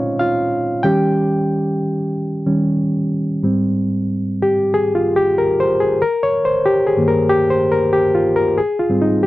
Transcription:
0, 0, Header, 1, 2, 480
1, 0, Start_track
1, 0, Key_signature, -4, "major"
1, 0, Tempo, 644468
1, 635, Time_signature, 4, 2, 24, 8
1, 6903, End_track
2, 0, Start_track
2, 0, Title_t, "Reed electric piano"
2, 0, Program_c, 0, 4
2, 0, Control_c, 0, 64, 127
2, 0, Note_on_c, 0, 46, 53
2, 0, Note_on_c, 0, 56, 44
2, 0, Note_on_c, 0, 60, 62
2, 0, Note_on_c, 0, 61, 57
2, 0, Note_on_c, 0, 63, 66
2, 0, Note_on_c, 0, 65, 69
2, 0, Note_on_c, 0, 72, 80
2, 0, Note_on_c, 0, 73, 84
2, 0, Note_on_c, 0, 75, 83
2, 0, Note_on_c, 0, 77, 84
2, 126, Note_off_c, 0, 61, 0
2, 145, Note_off_c, 0, 77, 0
2, 145, Note_on_c, 0, 77, 88
2, 156, Note_off_c, 0, 65, 0
2, 156, Note_on_c, 0, 65, 67
2, 168, Note_off_c, 0, 73, 0
2, 601, Note_off_c, 0, 46, 0
2, 603, Note_off_c, 0, 56, 0
2, 606, Note_off_c, 0, 65, 0
2, 619, Note_on_c, 0, 79, 90
2, 625, Note_on_c, 0, 51, 54
2, 626, Note_on_c, 0, 55, 49
2, 632, Note_on_c, 0, 61, 57
2, 632, Note_on_c, 0, 67, 71
2, 644, Control_c, 0, 64, 0
2, 645, Note_off_c, 0, 77, 0
2, 646, Note_off_c, 0, 63, 0
2, 647, Note_off_c, 0, 72, 0
2, 649, Note_off_c, 0, 60, 0
2, 650, Note_off_c, 0, 75, 0
2, 761, Control_c, 0, 64, 127
2, 1321, Note_off_c, 0, 51, 0
2, 1322, Note_off_c, 0, 55, 0
2, 1325, Note_off_c, 0, 61, 0
2, 1833, Note_on_c, 0, 51, 47
2, 1835, Note_on_c, 0, 55, 42
2, 1837, Note_on_c, 0, 61, 49
2, 2040, Note_off_c, 0, 79, 0
2, 2046, Note_off_c, 0, 67, 0
2, 2051, Note_off_c, 0, 51, 0
2, 2052, Note_off_c, 0, 55, 0
2, 2053, Note_off_c, 0, 61, 0
2, 2554, Note_on_c, 0, 44, 52
2, 2558, Note_on_c, 0, 55, 46
2, 2565, Note_on_c, 0, 60, 53
2, 2568, Control_c, 0, 64, 0
2, 2686, Control_c, 0, 64, 127
2, 2875, Note_off_c, 0, 44, 0
2, 2878, Note_off_c, 0, 55, 0
2, 2881, Note_off_c, 0, 60, 0
2, 3295, Note_on_c, 0, 67, 80
2, 3400, Note_off_c, 0, 67, 0
2, 3530, Note_on_c, 0, 68, 87
2, 3674, Note_off_c, 0, 68, 0
2, 3687, Note_on_c, 0, 65, 81
2, 3846, Note_on_c, 0, 67, 83
2, 3848, Note_off_c, 0, 65, 0
2, 4007, Note_off_c, 0, 67, 0
2, 4008, Note_on_c, 0, 70, 85
2, 4168, Note_off_c, 0, 70, 0
2, 4172, Note_on_c, 0, 72, 88
2, 4323, Note_on_c, 0, 68, 81
2, 4330, Note_off_c, 0, 72, 0
2, 4483, Note_on_c, 0, 70, 92
2, 4486, Note_off_c, 0, 68, 0
2, 4488, Control_c, 0, 64, 0
2, 4638, Control_c, 0, 64, 127
2, 4641, Note_on_c, 0, 73, 95
2, 4646, Note_off_c, 0, 70, 0
2, 4713, Note_off_c, 0, 73, 0
2, 4804, Note_on_c, 0, 72, 84
2, 4958, Note_on_c, 0, 67, 92
2, 4966, Note_off_c, 0, 72, 0
2, 5030, Note_off_c, 0, 67, 0
2, 5115, Note_on_c, 0, 68, 90
2, 5191, Note_on_c, 0, 43, 55
2, 5197, Note_on_c, 0, 51, 48
2, 5199, Note_on_c, 0, 58, 60
2, 5266, Note_off_c, 0, 68, 0
2, 5271, Note_on_c, 0, 70, 86
2, 5433, Note_on_c, 0, 67, 88
2, 5440, Note_off_c, 0, 70, 0
2, 5514, Note_off_c, 0, 43, 0
2, 5517, Note_off_c, 0, 51, 0
2, 5518, Note_off_c, 0, 58, 0
2, 5588, Note_on_c, 0, 72, 87
2, 5601, Note_off_c, 0, 67, 0
2, 5742, Note_off_c, 0, 72, 0
2, 5747, Note_on_c, 0, 70, 82
2, 5905, Note_on_c, 0, 67, 82
2, 5918, Note_off_c, 0, 70, 0
2, 6068, Note_on_c, 0, 65, 80
2, 6077, Note_off_c, 0, 67, 0
2, 6221, Note_off_c, 0, 65, 0
2, 6227, Note_on_c, 0, 70, 84
2, 6387, Note_on_c, 0, 68, 89
2, 6397, Note_off_c, 0, 70, 0
2, 6409, Control_c, 0, 64, 0
2, 6547, Control_c, 0, 64, 127
2, 6549, Note_on_c, 0, 65, 79
2, 6557, Note_off_c, 0, 68, 0
2, 6624, Note_on_c, 0, 44, 55
2, 6626, Note_on_c, 0, 55, 52
2, 6631, Note_on_c, 0, 60, 59
2, 6702, Note_off_c, 0, 65, 0
2, 6715, Note_on_c, 0, 63, 76
2, 6865, Note_off_c, 0, 63, 0
2, 6874, Note_on_c, 0, 67, 87
2, 6903, Note_off_c, 0, 44, 0
2, 6903, Note_off_c, 0, 55, 0
2, 6903, Note_off_c, 0, 60, 0
2, 6903, Note_off_c, 0, 67, 0
2, 6903, End_track
0, 0, End_of_file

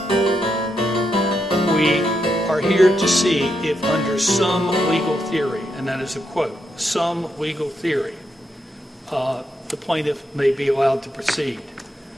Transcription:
0, 0, Header, 1, 2, 480
1, 0, Start_track
1, 0, Tempo, 700935
1, 61, Time_signature, 3, 2, 24, 8
1, 1022, Tempo, 738916
1, 1502, Tempo, 798935
1, 2462, Tempo, 907716
1, 5896, End_track
2, 0, Start_track
2, 0, Title_t, "Harpsichord"
2, 0, Program_c, 0, 6
2, 67, Note_on_c, 0, 43, 90
2, 67, Note_on_c, 0, 67, 99
2, 67, Note_on_c, 0, 74, 90
2, 69, Note_on_c, 0, 58, 86
2, 178, Note_off_c, 0, 67, 0
2, 180, Note_on_c, 0, 65, 94
2, 211, Note_off_c, 0, 43, 0
2, 288, Note_on_c, 0, 64, 100
2, 291, Note_on_c, 0, 45, 90
2, 293, Note_off_c, 0, 65, 0
2, 438, Note_off_c, 0, 64, 0
2, 441, Note_off_c, 0, 45, 0
2, 524, Note_off_c, 0, 58, 0
2, 528, Note_on_c, 0, 46, 82
2, 532, Note_on_c, 0, 62, 97
2, 534, Note_on_c, 0, 57, 82
2, 650, Note_off_c, 0, 62, 0
2, 650, Note_on_c, 0, 65, 91
2, 680, Note_off_c, 0, 46, 0
2, 684, Note_off_c, 0, 57, 0
2, 770, Note_off_c, 0, 65, 0
2, 771, Note_on_c, 0, 43, 79
2, 773, Note_on_c, 0, 55, 79
2, 773, Note_on_c, 0, 64, 95
2, 894, Note_off_c, 0, 64, 0
2, 899, Note_on_c, 0, 62, 86
2, 925, Note_off_c, 0, 43, 0
2, 927, Note_off_c, 0, 55, 0
2, 998, Note_off_c, 0, 74, 0
2, 1019, Note_off_c, 0, 62, 0
2, 1030, Note_on_c, 0, 53, 76
2, 1033, Note_on_c, 0, 61, 85
2, 1033, Note_on_c, 0, 77, 79
2, 1034, Note_on_c, 0, 44, 81
2, 1141, Note_on_c, 0, 64, 101
2, 1143, Note_off_c, 0, 61, 0
2, 1177, Note_off_c, 0, 77, 0
2, 1178, Note_off_c, 0, 44, 0
2, 1253, Note_on_c, 0, 73, 76
2, 1254, Note_on_c, 0, 65, 88
2, 1255, Note_on_c, 0, 45, 77
2, 1257, Note_off_c, 0, 64, 0
2, 1374, Note_off_c, 0, 65, 0
2, 1380, Note_on_c, 0, 64, 79
2, 1406, Note_off_c, 0, 73, 0
2, 1407, Note_off_c, 0, 45, 0
2, 1492, Note_off_c, 0, 53, 0
2, 1499, Note_off_c, 0, 64, 0
2, 1503, Note_on_c, 0, 45, 83
2, 1503, Note_on_c, 0, 52, 76
2, 1505, Note_on_c, 0, 69, 77
2, 1505, Note_on_c, 0, 76, 86
2, 1645, Note_off_c, 0, 45, 0
2, 1646, Note_off_c, 0, 52, 0
2, 1739, Note_on_c, 0, 53, 79
2, 1741, Note_on_c, 0, 43, 78
2, 1849, Note_off_c, 0, 53, 0
2, 1856, Note_on_c, 0, 55, 70
2, 1884, Note_off_c, 0, 43, 0
2, 1956, Note_off_c, 0, 76, 0
2, 1968, Note_off_c, 0, 55, 0
2, 1970, Note_on_c, 0, 41, 79
2, 1972, Note_on_c, 0, 74, 88
2, 1974, Note_on_c, 0, 57, 83
2, 2123, Note_off_c, 0, 57, 0
2, 2209, Note_on_c, 0, 58, 77
2, 2366, Note_off_c, 0, 58, 0
2, 2439, Note_off_c, 0, 69, 0
2, 2449, Note_off_c, 0, 41, 0
2, 2450, Note_off_c, 0, 74, 0
2, 2461, Note_on_c, 0, 73, 72
2, 2462, Note_on_c, 0, 45, 75
2, 2462, Note_on_c, 0, 57, 74
2, 2463, Note_on_c, 0, 61, 72
2, 2605, Note_off_c, 0, 45, 0
2, 2605, Note_off_c, 0, 57, 0
2, 2698, Note_on_c, 0, 46, 74
2, 2698, Note_on_c, 0, 55, 70
2, 2810, Note_off_c, 0, 55, 0
2, 2813, Note_on_c, 0, 53, 75
2, 2844, Note_off_c, 0, 46, 0
2, 2916, Note_off_c, 0, 61, 0
2, 2916, Note_off_c, 0, 73, 0
2, 2928, Note_off_c, 0, 53, 0
2, 2933, Note_on_c, 0, 50, 70
2, 2933, Note_on_c, 0, 62, 73
2, 2936, Note_on_c, 0, 54, 75
2, 2936, Note_on_c, 0, 69, 68
2, 2950, Note_on_c, 0, 66, 69
2, 2951, Note_on_c, 0, 57, 62
2, 4868, Note_off_c, 0, 50, 0
2, 4868, Note_off_c, 0, 62, 0
2, 4871, Note_off_c, 0, 54, 0
2, 4871, Note_off_c, 0, 69, 0
2, 4885, Note_off_c, 0, 66, 0
2, 4887, Note_off_c, 0, 57, 0
2, 5896, End_track
0, 0, End_of_file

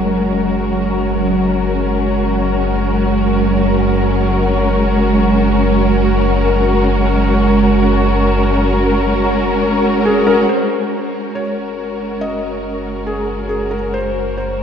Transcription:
0, 0, Header, 1, 5, 480
1, 0, Start_track
1, 0, Tempo, 869565
1, 40, Time_signature, 4, 2, 24, 8
1, 8072, End_track
2, 0, Start_track
2, 0, Title_t, "Felt piano"
2, 0, Program_c, 0, 0
2, 5550, Note_on_c, 0, 68, 67
2, 5667, Note_on_c, 0, 70, 76
2, 5679, Note_off_c, 0, 68, 0
2, 5791, Note_on_c, 0, 72, 88
2, 5798, Note_off_c, 0, 70, 0
2, 6266, Note_on_c, 0, 73, 88
2, 6290, Note_off_c, 0, 72, 0
2, 6741, Note_on_c, 0, 75, 93
2, 6768, Note_off_c, 0, 73, 0
2, 7212, Note_on_c, 0, 68, 77
2, 7245, Note_off_c, 0, 75, 0
2, 7438, Note_off_c, 0, 68, 0
2, 7446, Note_on_c, 0, 68, 76
2, 7567, Note_on_c, 0, 70, 80
2, 7587, Note_off_c, 0, 68, 0
2, 7694, Note_on_c, 0, 72, 84
2, 7708, Note_off_c, 0, 70, 0
2, 7926, Note_off_c, 0, 72, 0
2, 7935, Note_on_c, 0, 72, 79
2, 8072, Note_off_c, 0, 72, 0
2, 8072, End_track
3, 0, Start_track
3, 0, Title_t, "String section"
3, 0, Program_c, 1, 48
3, 0, Note_on_c, 1, 56, 66
3, 0, Note_on_c, 1, 61, 67
3, 0, Note_on_c, 1, 66, 60
3, 0, Note_on_c, 1, 70, 70
3, 8072, Note_off_c, 1, 56, 0
3, 8072, Note_off_c, 1, 61, 0
3, 8072, Note_off_c, 1, 66, 0
3, 8072, Note_off_c, 1, 70, 0
3, 8072, End_track
4, 0, Start_track
4, 0, Title_t, "Synth drone"
4, 0, Program_c, 2, 95
4, 0, Note_on_c, 2, 54, 72
4, 5848, Note_off_c, 2, 54, 0
4, 8072, End_track
5, 0, Start_track
5, 0, Title_t, "Synth drone"
5, 0, Program_c, 3, 95
5, 0, Note_on_c, 3, 30, 74
5, 5778, Note_off_c, 3, 30, 0
5, 5801, Note_on_c, 3, 30, 86
5, 8072, Note_off_c, 3, 30, 0
5, 8072, End_track
0, 0, End_of_file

